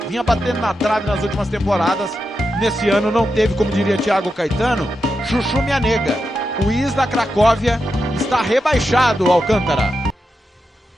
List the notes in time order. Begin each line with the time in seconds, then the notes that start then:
Already playing: F4
0.01 ride
0.26 F2 G#3 C4 D#4 G4, kick, ride
0.41 G#3 C4 D#4 G4
0.55 ride
0.80 G#3 C4 D#4 G4 D#5, snare, ride
1.05 C#2 G#3 C4 D#4 G4 G5, kick, ride
1.33 C2, kick, ride
1.60 G2, kick, ride
1.73 A#3 D4 D#4 G4
1.87 A#5, snare, ride
2.12 G5, ride
2.39 A#1 F5, kick, ride
2.53 A#5
2.65 A#3 D4 D#4 A#4, ride
2.78 F5
2.92 C5, snare, ride
3.19 C2, kick, ride
3.34 snare
3.45 C2, kick, ride
3.59 A#3 D4 D#4 A#4, snare
3.71 G2 A#3 D4 D#4 G4, ride
3.98 snare, ride
4.14 snare
4.25 ride
4.49 C2 A#3 D4 D#4 G4, kick, ride
4.64 A#3 D4 D#4 G4
4.77 ride
5.03 C2 A#3 D4 D#4 A#4 A#5, snare, ride
5.19 F5
5.29 A#1 A#3 D4 D#4 G4 G5, kick, ride
5.45 A#5, snare
5.56 G#1 F5, kick, ride
5.71 G5
5.82 D#2 A#5, kick, ride
5.95 A#3 C4 D#4 G4 F5
6.08 G5, snare, ride
6.24 snare
6.35 G#5, ride
6.61 G1, kick, ride
6.87 A#3 C4 D#4 G#4, ride
7.14 snare, ride
7.40 G#1, kick, ride
7.67 G1, kick, ride
7.80 B3 D4 F4 G4
7.92 D2 B3 D4 F4 G4, kick, ride
8.20 snare, ride
8.47 ride
8.72 G1 B3 D4 F4 G4, kick, ride
8.86 B3 D4 F4 G4
9.00 ride
9.24 B3 D4 F4 G4 B5, snare, ride
9.42 F5
9.51 B1 B3 D4 F4 G4 G5, kick, ride
9.67 B5, snare
9.78 C2 F5, kick, ride
9.93 G5
10.05 G2 A#5, kick, ride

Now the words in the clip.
Vinha batendo na trave nas últimas temporadas. Nesse ano não teve, como diria Thiago Caetano, chuchu minha nega. O Isla Cracóvia está rebaixado, Alcântara.